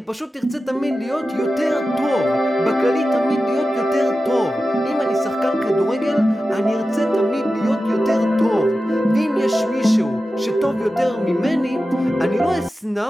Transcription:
0.43 0.49 B3 medium
0.43 6.47 C4 medium
0.75 0.89 G4 medium
0.86 6.78 G4 medium
0.91 0.97 E5 medium
1.03 7.30 D5 medium
1.13 7.50 E5 medium
1.23 1.29 E4 medium
1.39 1.48 G4 medium
1.71 1.80 E4 medium
1.86 1.92 B3 medium
2.18 2.33 G4 medium
2.34 2.40 E5 loud
2.66 2.72 E4 medium
2.82 2.92 G4 loud
3.14 3.24 E4 medium
3.30 3.36 B3 medium
3.62 3.77 G4 medium
3.78 3.84 E5 medium
4.10 4.16 E4 medium
4.26 4.36 G4 medium
4.58 4.68 E4 medium
4.74 4.80 B3 medium
5.06 5.20 G4 medium
5.22 5.28 E5 medium
5.54 10.64 A3 medium
5.54 5.59 E4 medium
5.69 5.79 G4 loud
6.02 6.11 E4 medium
6.17 6.23 A3 medium
6.17 11.47 E4 medium
6.39 12.69 B4 medium
6.49 6.64 G4 medium
6.65 6.71 E5 loud
6.97 7.03 E4 medium
7.13 7.23 G4 loud
7.45 7.55 E4 medium
7.52 12.46 C5 medium
7.61 7.67 A3 medium
7.93 8.08 G4 medium
8.09 8.15 E5 loud
8.41 8.47 E4 medium
8.57 8.66 G4 medium
8.89 8.98 E4 medium
9.05 9.10 A3 medium
9.36 9.51 G4 medium
9.53 9.58 E5 medium
9.84 9.94 A3 loud
10.00 10.10 E5 medium
10.32 10.42 G4 medium
10.48 10.63 G4 medium
10.64 11.61 F1 medium
10.64 12.69 F3 medium
10.80 10.95 G#4 medium
10.96 11.02 F5 loud
11.12 12.69 C4 medium
11.28 11.34 F4 medium
11.44 11.59 C4 medium
11.44 12.69 G4 medium
11.60 11.71 C2 medium
11.76 11.86 F4 medium
11.92 11.98 C4 medium
12.08 12.30 F1 loud
12.24 12.38 G#4 medium
12.40 12.69 F2 medium
12.40 12.46 F5 loud

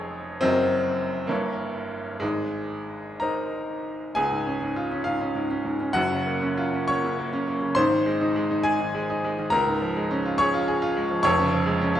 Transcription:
0.00 0.38 F1 medium
0.00 0.38 F2 medium
0.00 0.41 G#3 loud
0.00 0.38 G#4 medium
0.00 0.38 C#5 medium
0.41 1.28 F#1 medium
0.41 1.27 F#2 medium
0.41 1.29 C4 loud
0.41 1.26 F#4 medium
0.41 1.26 A#4 medium
0.41 1.27 D#5 medium
1.27 2.19 G1 medium
1.27 2.19 G2 medium
1.27 2.21 A#3 medium
1.27 2.18 E4 medium
1.27 2.18 A#4 medium
1.27 2.18 C#5 medium
2.20 4.13 G#1 medium
2.20 4.13 G#2 medium
2.20 3.21 G#3 medium
3.20 4.13 D#4 medium
3.20 4.13 A#4 medium
3.20 4.13 C5 medium
3.20 4.13 D#5 medium
3.20 4.16 A#5 medium
4.15 5.91 C#2 medium
4.15 5.02 G#4 medium
4.15 5.05 G#5 loud
4.31 4.56 G#2 medium
4.47 4.71 C#4 medium
4.62 4.86 G#2 medium
4.76 5.00 F4 medium
4.92 5.15 C#4 medium
5.04 5.30 G#2 medium
5.04 5.91 F4 medium
5.04 5.94 F5 medium
5.21 5.45 C#4 medium
5.35 5.59 G#2 medium
5.51 5.74 C#4 medium
5.65 5.89 G#2 medium
5.80 5.95 C#4 medium
5.93 7.73 F#1 medium
5.93 7.73 F#2 medium
5.93 6.85 F#4 medium
5.93 6.89 F#5 loud
6.11 6.36 C#3 medium
6.26 6.52 A#3 medium
6.42 6.68 C#4 medium
6.57 6.83 F4 medium
6.74 6.99 C#4 medium
6.88 7.14 A#3 medium
6.88 7.73 C#5 medium
6.88 7.76 C#6 loud
7.04 7.28 C#3 medium
7.19 7.42 A#3 medium
7.33 7.57 C#4 medium
7.48 7.71 A#3 medium
7.62 7.77 C#3 medium
7.75 9.48 G#1 medium
7.75 9.48 G#2 loud
7.75 8.61 C5 loud
7.75 8.64 C6 loud
7.92 8.15 D#3 medium
8.06 8.30 G#3 medium
8.21 8.45 D#4 medium
8.36 8.60 G#3 medium
8.51 8.74 D#4 medium
8.63 8.89 G#3 medium
8.63 9.48 G#4 medium
8.63 9.51 G#5 loud
8.80 9.04 D#3 medium
8.95 9.18 G#3 medium
9.10 9.33 D#4 medium
9.24 9.47 G#3 medium
9.38 9.53 D#3 medium
9.50 11.20 C#2 loud
9.50 10.35 A#4 medium
9.50 10.38 A#5 loud
9.67 9.90 G#2 medium
9.82 10.05 F3 medium
9.96 10.19 G#3 medium
10.11 10.34 C#4 medium
10.25 10.48 F4 medium
10.38 10.62 G#4 medium
10.38 11.20 C#5 medium
10.38 11.21 C#6 loud
10.54 10.76 F4 medium
10.68 10.90 G#4 medium
10.82 11.04 F4 medium
10.97 11.19 G#3 medium
11.11 11.25 F3 medium
11.23 11.99 F1 loud
11.23 11.99 F2 loud
11.23 11.99 C#5 loud
11.23 11.99 C#6 loud
11.39 11.61 C#3 medium
11.54 11.76 F3 medium
11.66 11.89 G#3 medium
11.81 11.99 C#4 medium
11.95 11.99 F4 medium

